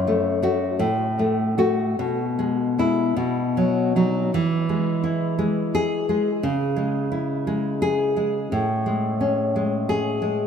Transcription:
Already playing: F#2
0.07 A3
0.42 A3 F#4
0.79 A2
1.19 A3
1.58 A3 F#4
1.99 B2
2.39 G#3
2.78 G#3 E4
3.16 B2
3.57 F#3
3.96 F#3 D#4
4.34 E3
4.69 G#3
5.04 E4
5.39 G#3
5.75 G#4
6.09 G#3
6.43 C#3
6.76 G#3
7.12 E4
7.47 G#3
7.82 G#4
8.17 G#3
8.52 A2
8.86 G#3
9.21 C#4
9.56 G#3
9.89 G#4
10.22 G#3

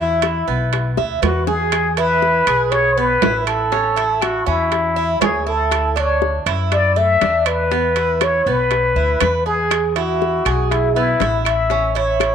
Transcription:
Already playing: E2 E4
0.22 high bongo, high timbale
0.48 B1 B3
0.73 high bongo, high timbale
0.97 D2 E4, high bongo
1.22 E2 F#4 B4, high timbale, low timbale
1.47 G#4, low bongo
1.72 high bongo, high timbale, claves
1.97 E4 B4, high bongo, high timbale
2.22 high bongo
2.47 B1 G#4, high timbale, claves
2.71 C#5, high bongo, high timbale
2.97 B3 B4, high bongo
3.22 A1 E4, high bongo, low bongo, high timbale, low timbale
3.46 A4, high bongo, high timbale, claves
3.72 C#4, high bongo
3.96 E4, high bongo, high timbale
4.22 F#4, high bongo, high timbale, claves
4.46 E2 C#4 E4
4.72 high bongo, high timbale
4.96 E4
5.21 D2 G#4 C#5, high bongo, low bongo, high timbale, low timbale, claves
5.46 E4 A4, high bongo
5.71 high bongo, high timbale, claves
5.96 D4 C#5, high bongo, high timbale
6.22 high bongo
6.46 F#2 E4, high timbale, claves
6.72 D5, high bongo, high timbale
6.96 A3 E5, high bongo
7.21 E2 D4, high bongo, low bongo, high timbale
7.46 B4, high bongo, high timbale, claves
7.71 B3, high bongo
7.96 E4, high bongo, high timbale
8.21 C#5, high bongo, high timbale, claves
8.46 B1 B3 B4
8.71 high bongo, high timbale
8.95 D2 E4
9.21 E2 B4, high bongo, low bongo, high timbale, claves
9.46 G#4, high bongo
9.71 high bongo, high timbale, claves
9.96 E4 F#4, high bongo, high timbale
10.22 high bongo
10.45 B1 G#4, high timbale, claves
10.71 E4, high bongo, high timbale
10.94 B3 E4, high bongo
11.20 A1 E4, high bongo, low bongo, high timbale
11.45 E5, high bongo, high timbale, claves
11.70 C#4, high bongo
11.95 E4 C#5, high bongo, high timbale
12.20 high bongo, high timbale, claves

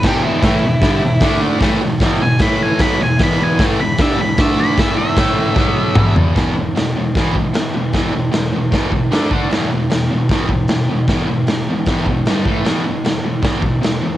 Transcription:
0.03 E2 B2 E3 G4, kick, snare, crash
0.23 E4
0.42 A2 E3 A3, kick, snare, open hi-hat
0.63 E2 B2
0.82 G2 D3 G3, kick, snare, open hi-hat
1.03 E2 B2
1.20 D3 A3 D4, kick, snare, open hi-hat
1.60 A2 E3 A3, kick, snare, open hi-hat
1.81 E2 B2
2.00 E2 B2 E3, kick, snare, open hi-hat
2.21 E2 B2 G#5
2.39 A2 E3 A3 B5, kick, snare, open hi-hat
2.63 G#5
2.79 B2 F#3 B3 B5, kick, snare, open hi-hat
3.01 E2 B2 G#5
3.19 E2 B2 E3, kick, snare, open hi-hat
3.23 B5
3.43 G#5
3.59 A2 E3 A3, kick, snare, open hi-hat
3.80 E2 B2 B5
3.98 G2 D3 G3 E5, kick, snare, open hi-hat
4.18 E2 B2 B5
4.37 D3 A3 D4 E5, kick, snare, open hi-hat
4.60 B5
4.78 E3 B3 E4 E5, kick, snare, open hi-hat
4.98 E5
5.16 A2 E3 A3, kick, snare, open hi-hat
5.56 B2 F#3 B3, kick, snare
5.95 E2 B2 E3, kick, mid tom
6.16 floor tom
6.35 E2 B2 E3, kick, snare, open hi-hat
6.56 E2 B2
6.75 E2 B2, snare, open hi-hat
6.96 E2 B2
7.15 E2 B2 E3, kick, snare, open hi-hat
7.35 E2 B2, kick
7.53 E2 B2, snare, open hi-hat
7.73 E2 B2
7.93 E2 B2 E3, kick, snare, open hi-hat
8.12 E2 B2
8.31 E2 B2, snare, open hi-hat
8.53 E2 B2
8.72 E2 B2 E3, kick, snare, open hi-hat
8.91 E2 B2, kick
9.11 D3 A3 D4, snare, open hi-hat
9.31 D3 A3 D4, kick
9.50 E2 B2 E3, snare, open hi-hat
9.71 E2 B2
9.90 E2 B2, snare, open hi-hat
10.10 E2 B2
10.29 E2 B2 E3, kick, snare, open hi-hat
10.49 E2 B2, kick
10.68 E2 B2, snare, open hi-hat
10.89 E2 B2
11.08 E2 B2 E3, kick, snare, open hi-hat
11.28 E2 B2
11.47 E2 B2, snare, open hi-hat
11.69 E2 B2
11.86 E2 B2 E3, kick, snare, open hi-hat
12.06 E2 B2, kick
12.26 G2 D3 G3, snare, open hi-hat
12.45 A2 E3 A3, kick
12.65 E2 B2 E3, snare, open hi-hat
12.85 E2 B2
13.04 E2 B2, snare, open hi-hat
13.24 E2 B2
13.42 E2 B2 E3, kick, snare, open hi-hat
13.62 E2 B2, kick
13.81 E2 B2, snare, open hi-hat
14.02 E2 B2

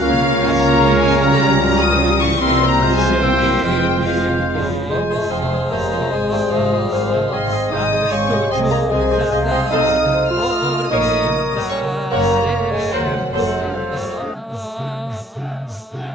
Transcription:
0.01 C#2 C#3 A#3 C#4 F4 A#4 C#5 F5 F6
0.11 A#3 C#4
0.22 C#4 F4
0.32 A#3 C#4
0.41 C#4 F4
0.51 A#3 C#4
0.61 C#4 F4 A#5
0.71 A#3 C#4
0.82 C#4 F4
0.92 A#3 C#4
1.00 C#4 F4 G#5
1.11 A#3 C#4
1.20 F3 G3 F4 A#5
1.31 G3 G4
1.41 F3 F4
1.51 G3 G4
1.61 F3 F4
1.71 G3 G4
1.80 F3 F4 D#6
1.91 G3 G4
2.01 F3 F4
2.10 G3 G4
2.21 F3 F4 C#6
2.31 G3 G4
2.40 C2 C3 G3 A#3 C4 E4 A#4 C5 C6 E6
2.50 A#3 G4
2.61 C4 E4
2.68 A#3 G4 A#5
2.81 F3 G#3 C4 F4 C5 F6
2.92 G#3 G#4 G#5
3.01 F3 F4
3.11 G#3 G#4
3.22 A#3 C4 E4 C5 G5 E6
3.32 A#3 G4
3.42 C4 E4
3.53 A#3 G4
3.63 F1 F2 F3 G#3 C4 F4 C5 G5 F6
3.74 G#3 G#4
3.84 F3 F4
3.95 G#3 G#4
4.06 F3 G#3 C4 F4 C5 F5 F6
4.17 G#3 G#4
4.28 F3 F4
4.38 G#3 G#4
4.48 F3 F4
4.59 G#3 G#4
4.69 F3 F4
4.80 G#3 G#4
4.89 F1 F2 G#3 F4 G#4 C5 G#5
5.10 G#4 C5 G#5
5.30 F1 F2 C4 G#4 C5 F5 G#5 C6
5.51 G#4 C5 G#5
5.71 F1 F2 A#3 G4 G#4 C5 C#5 G#5 A#5
5.91 F4 G#4 C5 G#5
6.11 G#1 G#2 G#3 G#4 C5 G#5
6.31 G3 G#4 C5 G5 G#5
6.51 G#1 G#2 F3 G4 G#4 C5 D#5 F5 G#5
6.72 F4 G#4 C5 G#5
6.91 G#1 G#2 F3 G#4 A#4 C5 F5 G#5
7.12 G#4 C5 G#5
7.32 G#1 G#2 C4 G#4 D#5 F5 G#5 C6
7.52 G#4 D#5 G#5
7.71 G#1 G#2 D#4 G#4 C5 D#5 G#5 D#6
7.92 G#4 C5 D#5 G#5
8.11 G#1 G#2 C#4 G#4 D#5 F5 G#5 C#6
8.31 G4 G#4 D#5 G#5
8.51 C2 C3 C4 G#4 D#5 G#5 C6
8.71 A#3 G#4 D#5 G#5 A#5
8.90 C2 C3 G#3 G#4 A#4 C5 D#5 G#5
9.11 G#4 C5 D#5 G#5
9.31 C2 C3 G#3 G#4 C5 D#5 F5 G#5
9.50 C4 G#4 D#5 G#5 C6
9.71 C2 C3 D#4 A4 C5 D#5 F5 D#6
10.11 C5
10.30 F4 F6
10.50 A4 D#5
10.90 A#1 A#2 D#4 A#4 C#5 F5 D#6
11.70 C#4 A#4 C#5 C#6
12.10 F#1 F#2 A#3 A#4 C#5 F#5 A#5
12.51 C#5
12.72 G#3 G#5
12.92 D#2 F#3 A#4 C5 F#5
13.33 F1 F2 F#3 A4 C5 F#5
13.76 F3 A4 C5 F5
13.97 C#5
14.18 D#5

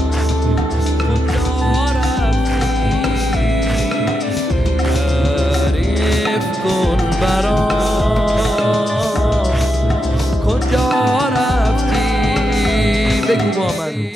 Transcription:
Already playing: D2 C3 G3 C4 D4 E4 G4 A4 B4
0.00 closed hi-hat, shaker
0.12 shaker
0.29 closed hi-hat, muted conga, low conga, shaker
0.42 shaker
0.57 closed hi-hat, high conga, low woodblock, shaker
0.68 D2 C4 E4 G4, shaker
0.74 B4
0.86 closed hi-hat, shaker
1.00 cross-stick, shaker
1.16 closed hi-hat, shaker
1.28 kick, low woodblock, shaker
1.45 closed hi-hat, muted conga, low conga, shaker
1.58 C2 A5, shaker
1.74 closed hi-hat, shaker
1.87 shaker
2.03 closed hi-hat, high conga, low woodblock, shaker
2.15 A1 C3 G3 C4 D4 G4 B4, kick, shaker
2.19 B4 G5
2.33 closed hi-hat, shaker
2.45 shaker
2.61 closed hi-hat, muted conga, low conga, low woodblock, shaker
2.75 shaker
2.91 closed hi-hat, high conga, shaker
3.02 A1 C4 D4, cross-stick, muted conga, shaker
3.06 G4 B4
3.20 closed hi-hat, shaker
3.33 E5, kick, low woodblock, shaker
3.49 shaker
3.62 muted conga, shaker
3.78 closed hi-hat, low conga, shaker
3.91 E5, cross-stick, shaker
4.07 closed hi-hat, muted conga, low woodblock, shaker
4.20 F3 D5 E5, shaker
4.37 closed hi-hat, high conga, shaker
4.48 D2 E4 F4 C5, kick, shaker
4.52 G4 C5
4.66 closed hi-hat, muted conga, shaker
4.79 low woodblock, shaker
4.95 closed hi-hat, low conga, shaker
5.08 muted conga, shaker
5.24 closed hi-hat, high conga, shaker
5.35 D2 E4 F4 G4, shaker
5.40 D5
5.54 closed hi-hat, low woodblock, shaker
5.67 kick, muted conga, shaker
5.83 closed hi-hat, shaker
5.96 shaker
6.12 closed hi-hat, muted conga, low conga, shaker
6.25 A5, cross-stick, low woodblock, shaker
6.41 closed hi-hat, shaker
6.54 shaker
6.69 closed hi-hat, muted conga, high conga, shaker
6.80 G1 A3 E4 F4 A4, kick, shaker
6.85 B4 G5
6.99 closed hi-hat, low woodblock, shaker
7.12 muted conga, shaker
7.28 closed hi-hat, low conga, shaker
7.42 shaker
7.57 closed hi-hat, high conga, shaker
7.68 G1 E4 F4, cross-stick, muted conga, low woodblock, shaker
7.72 A4 B4
7.86 closed hi-hat, shaker
7.99 E5, kick, shaker
8.16 muted conga, shaker
8.28 shaker
8.45 closed hi-hat, low conga, low woodblock, shaker
8.58 D5, cross-stick, shaker
8.73 closed hi-hat, muted conga, shaker
8.87 C3 D4 E4 D5, shaker
9.02 closed hi-hat, high conga, shaker
9.14 C2 D4 E4 G4, kick, muted conga, low woodblock, shaker
9.19 B4 E5
9.32 closed hi-hat, shaker
9.45 shaker
9.61 closed hi-hat, low conga, shaker
9.74 muted conga, shaker
9.90 closed hi-hat, high conga, low woodblock, shaker
10.00 D4 E4 G4, shaker
10.04 C2 C5
10.19 closed hi-hat, muted conga, shaker
10.33 kick, shaker
10.49 closed hi-hat, shaker
10.62 low woodblock, shaker
10.77 closed hi-hat, muted conga, low conga, shaker
10.91 A5, cross-stick, shaker
11.07 closed hi-hat, shaker
11.20 muted conga, shaker
11.35 closed hi-hat, high conga, low woodblock, shaker
11.46 A1 C4 D4 G4, kick, shaker
11.51 B4 G5
11.65 closed hi-hat, shaker
11.78 shaker
11.94 closed hi-hat, muted conga, low conga, low woodblock, shaker
12.08 shaker
12.23 closed hi-hat, high conga, shaker
12.34 A1 C4 D4 G4, cross-stick, muted conga, shaker
12.40 B4
12.52 closed hi-hat, shaker
12.65 E5, kick, low woodblock, shaker
12.81 shaker
12.94 muted conga, shaker
13.10 closed hi-hat, low conga, shaker
13.23 E5, cross-stick, shaker
13.39 closed hi-hat, muted conga, low woodblock, shaker
13.53 F3 C4 D5 E5, shaker
13.69 closed hi-hat, high conga, shaker

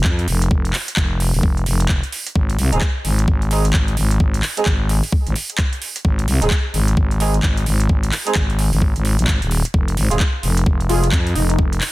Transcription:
0.04 F2, kick, clap
0.19 closed hi-hat
0.28 F1, open hi-hat
0.42 closed hi-hat
0.51 F1, kick
0.65 closed hi-hat
0.73 clap, open hi-hat
0.88 closed hi-hat
0.96 F1, kick, clap
1.20 open hi-hat
1.34 F1, open hi-hat
1.43 kick
1.57 closed hi-hat
1.66 F1, open hi-hat
1.80 closed hi-hat
1.89 kick, clap
2.03 closed hi-hat
2.12 open hi-hat
2.27 closed hi-hat
2.35 G#1, kick
2.50 closed hi-hat
2.59 C2, open hi-hat
2.73 D#1 G#3 C4 D#4 G#4, closed hi-hat
2.81 kick, clap
3.05 G#1, open hi-hat
3.19 closed hi-hat
3.28 G#1, kick
3.42 closed hi-hat
3.51 G#3 C4 D#4 G#4, open hi-hat
3.65 closed hi-hat
3.73 G#1, kick, clap
3.88 closed hi-hat
3.97 G#1, open hi-hat
4.11 closed hi-hat
4.20 G#1, kick
4.34 closed hi-hat
4.43 clap, open hi-hat
4.57 G#3 C4 D#4 G#4, closed hi-hat
4.66 G#1, kick, clap
4.89 open hi-hat
5.03 open hi-hat
5.12 kick
5.27 G#1, closed hi-hat
5.36 open hi-hat
5.50 closed hi-hat
5.58 kick, clap
5.73 closed hi-hat
5.82 open hi-hat
5.96 closed hi-hat
6.05 G#1, kick
6.19 closed hi-hat
6.28 C2, open hi-hat
6.42 D#1 G#3 C4 D#4 G#4, closed hi-hat
6.50 kick, clap
6.74 G#1, open hi-hat
6.88 closed hi-hat
6.97 G#1, kick
7.11 closed hi-hat
7.20 G#3 C4 D#4 G#4, open hi-hat
7.34 closed hi-hat
7.43 G#1, kick, clap
7.57 closed hi-hat
7.66 G#1, open hi-hat
7.80 closed hi-hat
7.89 G#1, kick
8.03 closed hi-hat
8.12 clap, open hi-hat
8.26 G#3 C4 D#4 G#4, closed hi-hat
8.35 G#1, kick, clap
8.50 closed hi-hat
8.59 open hi-hat
8.73 G#1, open hi-hat
8.82 kick
8.96 G#1, closed hi-hat
9.05 open hi-hat
9.19 A#1, closed hi-hat
9.27 G#1, kick, clap
9.42 D#1, closed hi-hat
9.51 open hi-hat
9.65 closed hi-hat
9.74 F1, kick
9.88 closed hi-hat
9.97 G#1, open hi-hat
10.11 D#1 G#3 C4 F4 G#4, closed hi-hat
10.20 kick, clap
10.43 F1, open hi-hat
10.57 closed hi-hat
10.66 F1, kick
10.80 closed hi-hat
10.89 G#3 C4 F4 G#4, open hi-hat
11.04 F4, closed hi-hat
11.12 F2, kick, clap
11.27 closed hi-hat
11.36 F1 D#4, open hi-hat
11.50 D#4, closed hi-hat
11.59 F1, kick
11.73 closed hi-hat
11.81 clap, open hi-hat

